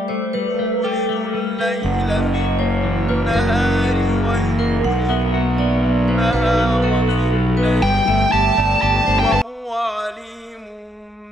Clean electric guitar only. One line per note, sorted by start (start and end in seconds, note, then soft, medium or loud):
0.00 0.33 G3 soft
0.00 0.58 G4 soft
0.09 0.58 A3 soft
0.34 1.32 G3 soft
0.59 1.08 A3 soft
0.84 1.84 G4 soft
1.09 1.58 A3 soft
1.34 1.84 G3 soft
1.59 1.84 A3 soft
1.84 3.09 F#2 soft
2.09 2.58 A#3 soft
2.34 3.83 F#4 soft
2.59 3.08 A#3 soft
2.84 4.09 E3 soft
3.09 3.57 A#3 soft
3.34 4.59 F#2 medium
3.58 4.07 A#3 soft
3.84 5.33 F#4 medium
4.08 4.58 A#3 soft
4.34 4.84 E3 soft
4.59 4.84 A#3 soft
4.84 6.08 B2 medium
5.09 5.58 B3 medium
5.34 6.58 F#4 soft
5.59 6.07 B3 medium
5.84 7.08 F#3 soft
6.09 6.58 B3 soft
6.34 7.58 B2 medium
6.59 7.07 B3 medium
6.83 7.83 F#4 medium
7.08 7.56 B3 medium
7.33 7.82 F#3 soft
7.58 7.83 B3 soft
7.82 9.31 G3 medium
8.07 8.57 A3 medium
8.33 8.82 G4 medium
8.57 9.42 A3 medium
8.82 9.42 G4 medium
9.07 9.42 D4 medium
9.31 9.42 G3 medium